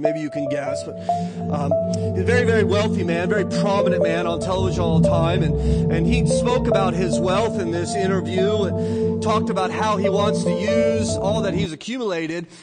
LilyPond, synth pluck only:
\new Staff \with { instrumentName = "Synth pluck" } { \time 4/4 \key g \dorian \tempo 4 = 144 e''4 d''8 e''4 f''4. | e''4 r2. | d''4 c''8 d''4 e''4. | d''4 r2 c''8 bes'8 |
e''4 d''8 e''4 f''4. | e''4 r2. | d''4 c''8 d''4 e''4. | }